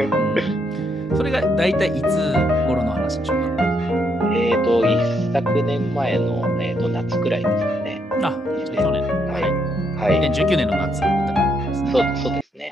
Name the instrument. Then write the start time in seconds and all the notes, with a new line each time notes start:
upright piano
Already playing: G#2 C4 G#4
0.12 D#3 D#4 C5
0.46 G#3
0.78 D#3
1.10 D#2 G4 A#4
1.42 G3 D#5
1.73 D#3 C#5
2.03 G3 D#5
2.34 D#2 C5 F5
2.49 D#5
2.65 C4
2.96 D#3 D5
3.29 C4 C5
3.58 F2 G#4 F5
3.89 C4 A#4
4.21 G#3 G#4
4.52 C4 C5
4.83 A#2 A#4 D#5
4.98 D5
5.17 F3
5.46 A#2 C5
5.80 F3
6.05 C5
6.11 A#2 D4 A#4
6.43 F3 C5
6.76 A#2 A#4
7.12 F3 C5
7.44 G#2 C5 D#5
7.61 D5
7.80 D#4
8.11 C4 C5
8.45 D#4 A#4
8.77 C#2 G#4 D#5
9.09 F3 C#5
9.43 C#3 C5
9.77 F3
10.09 D#2 G4 D#5
10.40 G3 D#5
10.72 D3 F5
11.02 G3 G5
11.36 C#2 F5 G#5
11.67 C#4
11.99 C#3 F5
12.30 C#4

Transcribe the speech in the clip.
うん、それが大体いつ頃の話でしょうか？えっ、ー、と、一昨年前の、えーと、夏くらいですかね。あ、じゃ去年。はい。はい。2019年の夏あたりってことですね。そうそうですね。